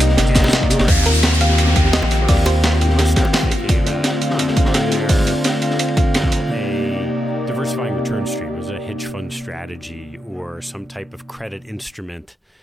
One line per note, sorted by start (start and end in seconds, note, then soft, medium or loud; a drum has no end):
0.00 0.17 C2 loud
0.00 0.35 C3 loud
0.00 0.35 A#3 medium
0.00 0.84 A#3 medium
0.00 0.36 D#4 medium
0.00 0.85 D#4 medium
0.00 0.85 G4 medium
0.00 0.49 C5 medium
0.00 0.62 D5 loud
0.00 0.36 D#5 loud
0.00 cross-stick medium
0.00 closed hi-hat medium
0.00 ride medium
0.00 shaker medium
0.10 snare soft
0.17 0.52 G1 medium
0.17 cross-stick soft
0.17 snare loud
0.17 closed hi-hat loud
0.17 ride medium
0.27 shaker soft
0.35 0.59 C3 loud
0.35 0.60 A#3 medium
0.35 0.60 D#4 medium
0.35 0.60 D#5 loud
0.35 kick loud
0.35 snare medium
0.35 snare soft
0.35 closed hi-hat medium
0.35 ride medium
0.35 shaker medium
0.40 snare medium
0.40 ride medium
0.44 cross-stick soft
0.44 snare medium
0.44 ride medium
0.44 high bongo medium
0.48 snare loud
0.48 ride medium
0.53 snare loud
0.53 closed hi-hat medium
0.61 0.86 C3 medium
0.61 0.86 A#3 medium
0.61 0.86 D#4 medium
0.61 0.86 D5 loud
0.61 kick medium
0.61 ride medium
0.70 0.79 G1 loud
0.70 snare soft
0.70 closed hi-hat medium
0.70 ride medium
0.70 shaker medium
0.79 0.87 G1 medium
0.79 snare loud
0.79 ride medium
0.87 1.75 D#2 medium
0.87 1.38 D#3 medium
0.87 3.49 A#3 medium
0.87 1.38 C4 medium
0.87 3.49 C4 medium
0.87 6.46 F4 medium
0.87 3.49 G4 medium
0.87 1.39 G4 medium
0.87 1.39 F5 loud
0.87 kick loud
0.87 closed hi-hat medium
0.87 ride medium
0.87 downlifter medium
1.06 1.38 A#4 loud
1.06 snare soft
1.06 closed hi-hat medium
1.06 ride medium
1.23 snare loud
1.23 closed hi-hat medium
1.23 ride medium
1.40 1.73 D#3 medium
1.40 1.74 C4 medium
1.40 1.74 G4 medium
1.40 1.95 F5 loud
1.40 1.74 G5 loud
1.40 closed hi-hat medium
1.40 ride medium
1.49 snare soft
1.58 closed hi-hat medium
1.58 ride medium
1.67 snare soft
1.67 high bongo soft
1.75 2.01 D#2 loud
1.75 2.26 D#3 loud
1.75 2.26 C4 medium
1.75 2.27 G4 medium
1.75 2.27 G5 loud
1.75 kick loud
1.75 closed hi-hat medium
1.75 ride medium
1.85 snare soft
1.93 2.30 D#5 loud
1.93 snare loud
1.93 closed hi-hat medium
1.93 ride medium
2.02 2.27 A#1 medium
2.02 high bongo medium
2.11 snare soft
2.11 closed hi-hat medium
2.11 ride medium
2.27 3.15 D#2 loud
2.27 2.78 D#3 medium
2.27 2.79 C4 medium
2.27 2.79 G4 medium
2.27 2.47 D5 loud
2.27 2.80 F5 loud
2.27 kick loud
2.27 closed hi-hat medium
2.27 open hi-hat medium
2.37 ride soft
2.46 3.47 C5 medium
2.46 closed hi-hat medium
2.46 ride medium
2.46 high bongo medium
2.64 snare loud
2.64 closed hi-hat medium
2.64 ride medium
2.80 3.14 D#3 medium
2.80 3.14 C4 medium
2.80 3.15 G4 medium
2.80 3.15 G5 loud
2.80 closed hi-hat medium
2.80 ride medium
2.90 snare soft
2.99 snare loud
2.99 closed hi-hat medium
2.99 ride medium
3.08 ride soft
3.16 3.50 D#3 medium
3.16 3.50 C4 medium
3.16 3.50 G4 medium
3.16 3.51 G5 loud
3.16 kick loud
3.16 snare loud
3.16 closed hi-hat medium
3.16 ride medium
3.25 high bongo soft
3.33 snare loud
3.33 closed hi-hat medium
3.33 ride medium
3.43 kick medium
3.51 6.47 A3 medium
3.51 6.47 C4 medium
3.51 6.47 D4 medium
3.51 closed hi-hat medium
3.51 ride medium
3.68 4.19 D3 medium
3.68 4.19 C4 medium
3.68 4.20 F4 medium
3.68 4.20 D5 loud
3.68 kick loud
3.68 closed hi-hat medium
3.68 ride medium
3.86 snare soft
3.86 closed hi-hat medium
3.86 ride medium
4.04 snare loud
4.04 closed hi-hat medium
4.04 ride medium
4.21 4.54 D3 medium
4.21 4.55 C4 medium
4.21 4.55 F4 medium
4.21 4.55 F5 medium
4.21 closed hi-hat medium
4.21 ride medium
4.30 snare soft
4.39 closed hi-hat medium
4.39 ride medium
4.48 snare soft
4.55 5.06 D3 medium
4.55 5.07 C4 medium
4.55 5.07 F4 medium
4.55 5.08 F5 loud
4.55 kick loud
4.55 closed hi-hat medium
4.55 ride medium
4.65 snare soft
4.74 snare loud
4.74 closed hi-hat medium
4.74 ride medium
4.92 snare soft
4.92 closed hi-hat medium
4.92 ride medium
5.08 5.59 D3 medium
5.08 5.59 C4 medium
5.08 5.60 F4 medium
5.08 5.60 D5 loud
5.08 kick loud
5.08 closed hi-hat medium
5.08 open hi-hat medium
5.19 ride soft
5.27 closed hi-hat medium
5.27 ride medium
5.44 snare loud
5.44 closed hi-hat medium
5.44 ride medium
5.61 5.94 D3 medium
5.61 5.95 C4 medium
5.61 5.95 F4 medium
5.61 5.95 F5 medium
5.61 closed hi-hat medium
5.61 ride medium
5.70 snare soft
5.79 closed hi-hat medium
5.79 ride medium
5.88 ride soft
5.96 6.47 D3 medium
5.96 6.47 C4 medium
5.96 6.48 F4 medium
5.96 6.48 F5 medium
5.96 kick loud
5.96 closed hi-hat medium
5.96 ride medium
6.14 snare loud
6.14 closed hi-hat medium
6.14 ride medium
6.23 kick medium
6.32 closed hi-hat medium
6.32 ride medium
6.48 10.75 C3 medium
6.48 10.06 C3 medium
6.48 10.76 A#3 medium
6.48 10.06 A#3 medium
6.48 10.06 D#4 medium
6.48 10.76 D#4 medium
6.48 10.06 G4 medium
6.48 10.06 D5 medium
6.48 10.77 D5 medium